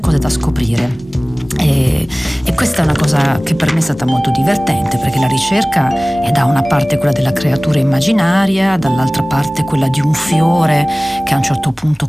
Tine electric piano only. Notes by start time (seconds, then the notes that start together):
0.01 C#3 F#3 B3
0.06 E4 F#4
2.47 C#5 E5
2.61 B4 D5
2.84 F#4 A4
2.94 E3 A3 D4
2.99 G4 B4
3.07 C5
4.40 G3 C4 F4
4.46 A4 D5
4.52 A#4
5.87 G3 C4 F4
5.92 A#4 D5
7.32 F#3 B3 E4
7.38 A4 D5
8.79 E3 A3 D4
8.85 G4 C5
10.26 G3 C4 F4
10.31 A4 D5
10.38 A#4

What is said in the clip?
cose da scoprire. E, e, questa è una cosa che per me è stata molto divertente perché la ricerca è da una parte quella della creatura immaginaria, dall'altra parte quella di un fiore che a un certo punto